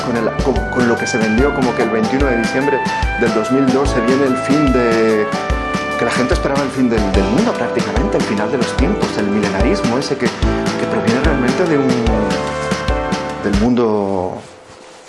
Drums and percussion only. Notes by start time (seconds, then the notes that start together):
0.15 closed hi-hat
0.39 kick, snare, closed hi-hat
0.56 kick, closed hi-hat
0.80 snare, clap, closed hi-hat
0.97 closed hi-hat
1.21 snare, clap, closed hi-hat
1.38 kick, closed hi-hat
1.62 snare, clap, closed hi-hat
1.79 closed hi-hat
2.03 snare, clap, closed hi-hat
2.20 kick, closed hi-hat
2.44 snare, clap, closed hi-hat
2.61 closed hi-hat
2.86 snare, clap, closed hi-hat
3.02 kick, closed hi-hat
3.27 snare, clap, closed hi-hat
3.44 closed hi-hat
3.68 snare, clap, closed hi-hat
3.85 kick, closed hi-hat
4.09 snare, clap, closed hi-hat
4.26 closed hi-hat
4.50 snare, clap, closed hi-hat
4.67 kick, closed hi-hat
4.92 snare, clap, closed hi-hat
5.09 closed hi-hat
5.33 snare, clap, closed hi-hat
5.50 kick, closed hi-hat
5.74 snare, clap, closed hi-hat
5.91 closed hi-hat
6.15 snare, clap, closed hi-hat
6.32 kick, closed hi-hat
6.56 snare, clap, closed hi-hat
6.73 closed hi-hat
6.97 kick, snare, clap, closed hi-hat
7.14 kick, crash
7.38 snare, clap, ride
7.55 ride
7.79 snare, clap, ride
7.96 kick, ride
8.20 snare, clap, ride
8.37 ride
8.61 snare, clap, ride
8.78 kick, ride
9.03 snare, clap, ride
9.19 ride
9.43 snare, clap, ride
9.60 kick, ride
9.84 snare, clap, ride
10.02 ride
10.26 snare, clap, ride
10.42 kick, ride
10.67 snare, clap, ride
10.83 ride
11.08 snare, clap, ride
11.24 kick, ride
11.48 snare, clap, ride
11.66 ride
11.90 snare, clap, ride
12.06 kick, ride
12.31 snare, clap, ride
12.47 ride
12.71 snare, clap, ride
12.88 kick, ride
13.12 snare, clap, ride
13.29 ride
13.54 kick, snare, clap, ride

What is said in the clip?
con, el, con, lo que se vendió como que el 21 de diciembre del 2012 viene el fin de que la gente esperaba el fin del, mundo prácticamente, el final de los tiempos, el milenarismo ese que, que proviene realmente de un del mundo